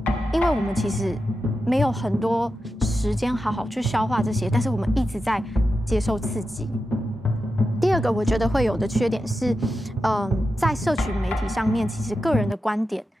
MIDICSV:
0, 0, Header, 1, 2, 480
1, 0, Start_track
1, 0, Tempo, 685714
1, 48, Time_signature, 4, 2, 24, 8
1, 4368, Tempo, 676437
1, 8825, End_track
2, 0, Start_track
2, 0, Title_t, "Taiko and cinematic ensemble drums"
2, 51, Note_on_c, 9, 37, 74
2, 53, Note_on_c, 9, 41, 91
2, 55, Note_on_c, 9, 48, 67
2, 121, Note_off_c, 9, 37, 0
2, 123, Note_off_c, 9, 41, 0
2, 125, Note_off_c, 9, 48, 0
2, 290, Note_on_c, 9, 41, 61
2, 293, Note_on_c, 9, 37, 74
2, 360, Note_off_c, 9, 41, 0
2, 363, Note_off_c, 9, 37, 0
2, 415, Note_on_c, 9, 48, 53
2, 485, Note_off_c, 9, 48, 0
2, 533, Note_on_c, 9, 45, 69
2, 538, Note_on_c, 9, 48, 69
2, 603, Note_off_c, 9, 45, 0
2, 608, Note_off_c, 9, 48, 0
2, 651, Note_on_c, 9, 45, 70
2, 721, Note_off_c, 9, 45, 0
2, 774, Note_on_c, 9, 45, 69
2, 844, Note_off_c, 9, 45, 0
2, 894, Note_on_c, 9, 45, 60
2, 898, Note_on_c, 9, 48, 48
2, 964, Note_off_c, 9, 45, 0
2, 968, Note_off_c, 9, 48, 0
2, 1012, Note_on_c, 9, 48, 68
2, 1014, Note_on_c, 9, 45, 94
2, 1082, Note_off_c, 9, 48, 0
2, 1084, Note_off_c, 9, 45, 0
2, 1252, Note_on_c, 9, 45, 98
2, 1322, Note_off_c, 9, 45, 0
2, 1376, Note_on_c, 9, 48, 53
2, 1446, Note_off_c, 9, 48, 0
2, 1498, Note_on_c, 9, 48, 65
2, 1568, Note_off_c, 9, 48, 0
2, 1856, Note_on_c, 9, 48, 50
2, 1926, Note_off_c, 9, 48, 0
2, 1970, Note_on_c, 9, 41, 91
2, 1972, Note_on_c, 9, 45, 96
2, 1977, Note_on_c, 9, 48, 64
2, 1978, Note_on_c, 9, 47, 84
2, 2040, Note_off_c, 9, 41, 0
2, 2042, Note_off_c, 9, 45, 0
2, 2047, Note_off_c, 9, 48, 0
2, 2048, Note_off_c, 9, 47, 0
2, 2334, Note_on_c, 9, 48, 54
2, 2404, Note_off_c, 9, 48, 0
2, 2455, Note_on_c, 9, 48, 62
2, 2525, Note_off_c, 9, 48, 0
2, 2689, Note_on_c, 9, 45, 91
2, 2692, Note_on_c, 9, 47, 98
2, 2759, Note_off_c, 9, 45, 0
2, 2762, Note_off_c, 9, 47, 0
2, 2811, Note_on_c, 9, 48, 48
2, 2881, Note_off_c, 9, 48, 0
2, 2930, Note_on_c, 9, 45, 61
2, 2932, Note_on_c, 9, 47, 65
2, 2932, Note_on_c, 9, 48, 68
2, 3000, Note_off_c, 9, 45, 0
2, 3002, Note_off_c, 9, 47, 0
2, 3002, Note_off_c, 9, 48, 0
2, 3048, Note_on_c, 9, 45, 65
2, 3053, Note_on_c, 9, 47, 68
2, 3118, Note_off_c, 9, 45, 0
2, 3123, Note_off_c, 9, 47, 0
2, 3165, Note_on_c, 9, 47, 90
2, 3168, Note_on_c, 9, 45, 98
2, 3171, Note_on_c, 9, 48, 47
2, 3235, Note_off_c, 9, 47, 0
2, 3238, Note_off_c, 9, 45, 0
2, 3241, Note_off_c, 9, 48, 0
2, 3408, Note_on_c, 9, 41, 69
2, 3411, Note_on_c, 9, 48, 61
2, 3478, Note_off_c, 9, 41, 0
2, 3481, Note_off_c, 9, 48, 0
2, 3769, Note_on_c, 9, 48, 50
2, 3839, Note_off_c, 9, 48, 0
2, 3888, Note_on_c, 9, 45, 67
2, 3889, Note_on_c, 9, 48, 58
2, 3892, Note_on_c, 9, 41, 86
2, 3958, Note_off_c, 9, 45, 0
2, 3959, Note_off_c, 9, 48, 0
2, 3962, Note_off_c, 9, 41, 0
2, 4006, Note_on_c, 9, 45, 64
2, 4076, Note_off_c, 9, 45, 0
2, 4124, Note_on_c, 9, 45, 63
2, 4129, Note_on_c, 9, 41, 69
2, 4194, Note_off_c, 9, 45, 0
2, 4199, Note_off_c, 9, 41, 0
2, 4243, Note_on_c, 9, 45, 66
2, 4250, Note_on_c, 9, 48, 51
2, 4313, Note_off_c, 9, 45, 0
2, 4320, Note_off_c, 9, 48, 0
2, 4360, Note_on_c, 9, 45, 96
2, 4370, Note_on_c, 9, 48, 66
2, 4430, Note_off_c, 9, 45, 0
2, 4441, Note_off_c, 9, 48, 0
2, 4604, Note_on_c, 9, 45, 68
2, 4675, Note_off_c, 9, 45, 0
2, 4724, Note_on_c, 9, 45, 61
2, 4731, Note_on_c, 9, 48, 52
2, 4795, Note_off_c, 9, 45, 0
2, 4801, Note_off_c, 9, 48, 0
2, 4843, Note_on_c, 9, 45, 94
2, 4854, Note_on_c, 9, 48, 73
2, 4914, Note_off_c, 9, 45, 0
2, 4924, Note_off_c, 9, 48, 0
2, 5086, Note_on_c, 9, 45, 100
2, 5157, Note_off_c, 9, 45, 0
2, 5214, Note_on_c, 9, 48, 62
2, 5285, Note_off_c, 9, 48, 0
2, 5326, Note_on_c, 9, 45, 96
2, 5335, Note_on_c, 9, 48, 71
2, 5397, Note_off_c, 9, 45, 0
2, 5406, Note_off_c, 9, 48, 0
2, 5569, Note_on_c, 9, 45, 92
2, 5640, Note_off_c, 9, 45, 0
2, 5693, Note_on_c, 9, 48, 62
2, 5764, Note_off_c, 9, 48, 0
2, 5809, Note_on_c, 9, 47, 61
2, 5813, Note_on_c, 9, 48, 80
2, 5814, Note_on_c, 9, 41, 83
2, 5880, Note_off_c, 9, 47, 0
2, 5884, Note_off_c, 9, 48, 0
2, 5885, Note_off_c, 9, 41, 0
2, 5935, Note_on_c, 9, 47, 70
2, 6005, Note_off_c, 9, 47, 0
2, 6052, Note_on_c, 9, 47, 66
2, 6123, Note_off_c, 9, 47, 0
2, 6174, Note_on_c, 9, 47, 64
2, 6176, Note_on_c, 9, 48, 61
2, 6245, Note_off_c, 9, 47, 0
2, 6247, Note_off_c, 9, 48, 0
2, 6293, Note_on_c, 9, 48, 78
2, 6294, Note_on_c, 9, 47, 95
2, 6364, Note_off_c, 9, 48, 0
2, 6365, Note_off_c, 9, 47, 0
2, 6541, Note_on_c, 9, 47, 73
2, 6612, Note_off_c, 9, 47, 0
2, 6657, Note_on_c, 9, 48, 58
2, 6659, Note_on_c, 9, 47, 63
2, 6728, Note_off_c, 9, 48, 0
2, 6729, Note_off_c, 9, 47, 0
2, 6775, Note_on_c, 9, 48, 82
2, 6778, Note_on_c, 9, 47, 90
2, 6846, Note_off_c, 9, 48, 0
2, 6849, Note_off_c, 9, 47, 0
2, 7014, Note_on_c, 9, 47, 92
2, 7085, Note_off_c, 9, 47, 0
2, 7136, Note_on_c, 9, 48, 59
2, 7207, Note_off_c, 9, 48, 0
2, 7255, Note_on_c, 9, 41, 80
2, 7258, Note_on_c, 9, 47, 89
2, 7258, Note_on_c, 9, 48, 71
2, 7326, Note_off_c, 9, 41, 0
2, 7329, Note_off_c, 9, 47, 0
2, 7329, Note_off_c, 9, 48, 0
2, 7498, Note_on_c, 9, 47, 91
2, 7569, Note_off_c, 9, 47, 0
2, 7618, Note_on_c, 9, 48, 55
2, 7689, Note_off_c, 9, 48, 0
2, 7733, Note_on_c, 9, 37, 71
2, 7735, Note_on_c, 9, 41, 106
2, 7740, Note_on_c, 9, 48, 66
2, 7804, Note_off_c, 9, 37, 0
2, 7806, Note_off_c, 9, 41, 0
2, 7810, Note_off_c, 9, 48, 0
2, 7972, Note_on_c, 9, 37, 68
2, 7978, Note_on_c, 9, 41, 78
2, 8043, Note_off_c, 9, 37, 0
2, 8049, Note_off_c, 9, 41, 0
2, 8100, Note_on_c, 9, 48, 55
2, 8171, Note_off_c, 9, 48, 0
2, 8214, Note_on_c, 9, 45, 68
2, 8218, Note_on_c, 9, 48, 64
2, 8285, Note_off_c, 9, 45, 0
2, 8289, Note_off_c, 9, 48, 0
2, 8333, Note_on_c, 9, 45, 65
2, 8404, Note_off_c, 9, 45, 0
2, 8447, Note_on_c, 9, 45, 65
2, 8518, Note_off_c, 9, 45, 0
2, 8567, Note_on_c, 9, 45, 68
2, 8574, Note_on_c, 9, 48, 54
2, 8638, Note_off_c, 9, 45, 0
2, 8645, Note_off_c, 9, 48, 0
2, 8690, Note_on_c, 9, 45, 92
2, 8691, Note_on_c, 9, 48, 72
2, 8761, Note_off_c, 9, 45, 0
2, 8762, Note_off_c, 9, 48, 0
2, 8825, End_track
0, 0, End_of_file